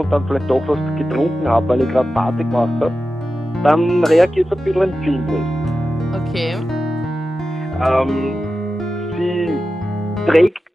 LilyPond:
\new Staff \with { instrumentName = "Steel-string acoustic guitar" } { \clef bass \time 3/4 \key ees \minor \tempo 4 = 86 << { r8 ees'4 des''4 bes8 | r8 ees'8 r8 d'4 f'16 aes'16 | r8 des'4 f'4 bes8 | r8 ees'4 f'4 aes8~ |
aes8 f'4 aes'4 aes8 | } \\ { <ges, ees>4 ees4 ges,4 | bes,4 bes,4 f4 | ees,4 ees4 bes,4 | bes,4 ees4 f,4 |
aes,4 f4 aes,4 | } >> }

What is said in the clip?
und dann vielleicht doch was getrunken habe, weil ich gerade Party gemacht habe, dann reagiert sie ein bisschen empfindlich. Okay. Ähm, sie trägt